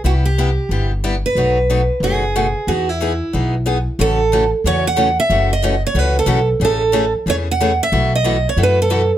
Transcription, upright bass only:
X:1
M:4/4
L:1/8
Q:"Swing" 1/4=183
K:Alyd
V:1 name="Upright bass" clef=bass
=C,,4 =G,,,4 | B,,,4 F,,,4 | E,,4 B,,,4 | A,,,4 E,,4 |
F,,,4 C,,2 B,,,2 | A,,,4 E,,4 | B,,,4 F,,4 |]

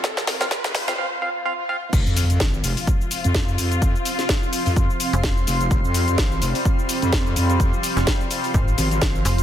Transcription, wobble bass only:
X:1
M:4/4
L:1/16
Q:"Swing 16ths" 1/4=127
K:Cphr
V:1 name="Wobble bass" clef=bass
F,, z4 F,,,3 z8 | F,,, F,,3 A,,,2 F,,, z4 F,,3 F,,2- | F,, z6 F,,2 z4 z F,,,2 | F,,, F,,3 A,,,2 F,,, z4 F,,3 F,,2- |
F,, z8 z A,,,4 z2 |]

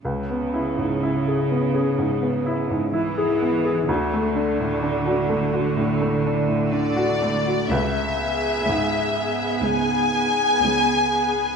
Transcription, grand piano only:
X:1
M:4/4
L:1/16
Q:1/4=62
K:C#m
V:1 name="Grand piano"
C,, B, E G,, E G B, G G,, B, E G,, E G B, G | =D,, A, =D A,, D F A, F A,, A, D A,, D F A, F | C,,4 G,,12 |]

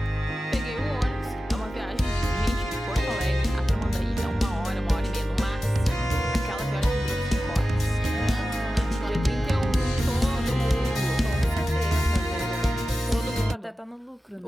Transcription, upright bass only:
X:1
M:4/4
L:1/16
Q:"Swing 16ths" 1/4=124
K:Fdor
V:1 name="Upright bass" clef=bass
A,,,2 z4 G,,,8- G,,,2 | F,,,3 F,,,2 z B,,,4 C,,4 G,,,2- | G,,,2 z G,,,8- G,,,3 A,,,2 | =B,,,3 B,,,2 z ^C,,4 ^F,,,4 A,,,2- |
A,,,2 z A,,,8- A,,,3 G,,,2 | F,,,3 F,,,3 C,,4 C,,4 E,,2 | E,,3 E,,3 B,,,4 B,,,4 A,,,2 |]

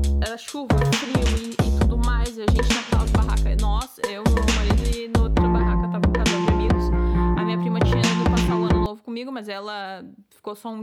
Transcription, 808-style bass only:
X:1
M:4/4
L:1/16
Q:1/4=135
K:Bbm
V:1 name="808-style bass" clef=bass
D,,2 z4 D,2 z2 D,,2 z2 D,,2 | A,,,4 z2 A,,,2 z2 A,,,2 A,,,4- | A,,,2 z4 C,,2 B,,,2 A,,,2 z2 A,,,2 | B,,,3 A,,, z2 B,,,2 z2 B,,,2 B,,,4- |
B,,,2 z4 B,,2 z2 B,,,2 z2 B,,,2 |]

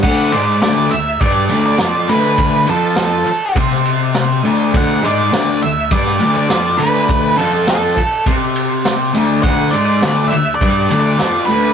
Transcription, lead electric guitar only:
X:1
M:4/4
L:1/16
Q:1/4=102
K:Clyd
V:1 name="Lead electric guitar"
f2 d2 d2 e2 d3 d3 B2- | B2 A2 A4 z8 | f2 d4 e2 d3 d3 B2- | B2 A2 A4 z8 |
f2 d4 e2 d3 d3 B2 |]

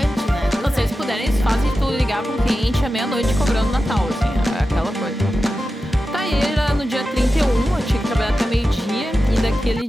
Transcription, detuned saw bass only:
X:1
M:4/4
L:1/16
Q:"Swing 16ths" 1/4=122
K:Gm
V:1 name="Detuned saw bass" clef=bass
z3 G,,, z2 G,,, z3 G,,,3 z G,,, z | z3 G,,, z2 G,,, z3 G,,,3 z G,,, z | z3 G,,, z2 G,,, z3 G,, F,,, z4 | z3 G,,, z2 G,,, z3 G,,,3 z G,,, z |
z3 G,,, z2 G,,, z3 G,,,3 z G,,, z |]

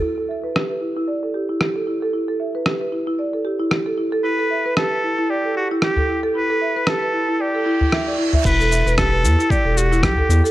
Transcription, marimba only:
X:1
M:4/4
L:1/16
Q:"Swing 16ths" 1/4=114
K:Em
V:1 name="Marimba"
E A e B G B E E d A G E G A E A | E A e B G B E E d A G E G A E A | E A e B G B E E d A G E G A E A | E A e B G B E E d A E E e d E e |
E A e B G B E E d A G E G A E A |]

